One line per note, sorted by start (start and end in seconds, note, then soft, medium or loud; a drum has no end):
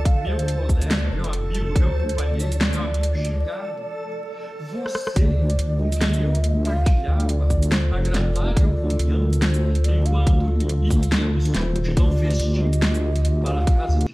0.00 3.46 F4 medium
0.00 3.46 A4 medium
0.05 0.28 F5 loud
0.05 kick loud
0.05 closed hi-hat medium
0.27 1.10 D2 medium
0.27 0.69 C5 loud
0.39 closed hi-hat soft
0.48 closed hi-hat medium
0.69 kick medium
0.69 shaker medium
0.81 closed hi-hat soft
0.81 shaker medium
0.86 0.93 D#5 medium
0.91 1.14 D5 loud
0.91 snare loud
0.91 closed hi-hat medium
1.12 1.74 F1 loud
1.12 1.77 A4 medium
1.24 closed hi-hat soft
1.33 closed hi-hat medium
1.55 closed hi-hat soft
1.76 2.17 D2 medium
1.76 1.81 D5 loud
1.76 kick loud
1.76 closed hi-hat medium
1.80 2.20 C5 loud
2.09 closed hi-hat medium
2.18 3.44 D2 medium
2.18 2.39 D5 loud
2.18 closed hi-hat medium
2.40 2.58 C#5 loud
2.40 shaker medium
2.52 closed hi-hat medium
2.52 shaker medium
2.58 4.51 D5 loud
2.58 snare loud
2.58 closed hi-hat medium
2.73 shaker medium
2.94 closed hi-hat soft
3.03 closed hi-hat medium
3.25 closed hi-hat soft
4.74 5.18 C5 loud
4.86 cross-stick medium
4.95 cross-stick medium
5.07 cross-stick medium
5.16 5.57 D2 medium
5.16 14.07 F4 medium
5.16 11.99 A4 medium
5.16 5.82 D5 loud
5.16 kick loud
5.16 closed hi-hat medium
5.50 closed hi-hat medium
5.59 6.85 D2 loud
5.59 closed hi-hat medium
5.80 6.65 D#5 loud
5.92 closed hi-hat medium
5.92 shaker medium
6.01 snare loud
6.01 closed hi-hat medium
6.14 shaker soft
6.35 closed hi-hat medium
6.44 closed hi-hat medium
6.65 7.30 F5 loud
6.65 closed hi-hat medium
6.86 kick loud
6.86 closed hi-hat medium
7.08 7.91 D2 loud
7.20 closed hi-hat medium
7.29 7.73 D5 loud
7.29 closed hi-hat medium
7.50 kick medium
7.50 shaker medium
7.62 closed hi-hat medium
7.62 shaker medium
7.71 8.16 C5 loud
7.71 snare loud
7.71 closed hi-hat medium
7.93 8.55 F1 medium
8.05 closed hi-hat medium
8.14 8.57 D5 loud
8.14 snare medium
8.14 closed hi-hat medium
8.36 closed hi-hat medium
8.57 8.98 D2 loud
8.57 8.66 D5 loud
8.57 kick loud
8.57 closed hi-hat medium
8.65 8.73 D#5 medium
8.72 8.94 D5 loud
8.90 closed hi-hat medium
8.99 10.25 D2 loud
8.99 closed hi-hat medium
9.21 9.44 A#4 medium
9.33 closed hi-hat medium
9.33 shaker medium
9.42 9.86 C5 loud
9.42 snare loud
9.42 closed hi-hat medium
9.54 shaker medium
9.75 closed hi-hat medium
9.84 10.07 D5 loud
9.84 closed hi-hat medium
10.06 10.48 F5 loud
10.06 closed hi-hat medium
10.27 11.53 D2 medium
10.27 kick loud
10.27 closed hi-hat medium
10.60 closed hi-hat medium
10.69 closed hi-hat medium
10.90 kick medium
10.90 shaker medium
11.03 closed hi-hat medium
11.03 shaker soft
11.12 snare loud
11.12 closed hi-hat medium
11.45 closed hi-hat medium
11.54 11.96 D#1 loud
11.54 11.94 C5 loud
11.54 snare medium
11.54 closed hi-hat medium
11.76 closed hi-hat medium
11.97 12.38 D2 loud
11.97 14.07 G4 medium
11.97 12.62 D5 loud
11.97 kick loud
11.97 closed hi-hat medium
12.31 closed hi-hat medium
12.39 13.66 D2 loud
12.39 closed hi-hat medium
12.61 13.46 D#5 loud
12.73 closed hi-hat medium
12.73 shaker medium
12.82 snare loud
12.82 closed hi-hat medium
12.94 shaker medium
13.16 closed hi-hat medium
13.25 closed hi-hat medium
13.46 14.07 F5 loud
13.46 closed hi-hat soft
13.67 kick loud
13.67 closed hi-hat medium
13.89 14.07 D2 medium
14.01 closed hi-hat soft